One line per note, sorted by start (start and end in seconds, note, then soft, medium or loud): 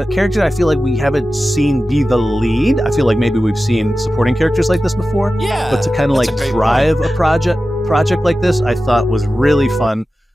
0.00 9.87 G#1 medium
0.00 9.87 G#2 medium
0.08 1.02 F#4 medium
1.01 1.94 G#4 loud
1.95 2.44 A4 loud
2.43 3.82 G#4 loud
3.82 4.71 A4 loud
4.76 5.72 A4 loud
5.70 7.12 B4 loud
7.10 7.57 A4 medium
7.56 8.48 G#4 loud
8.47 9.16 F#4 medium
9.39 9.87 B4 loud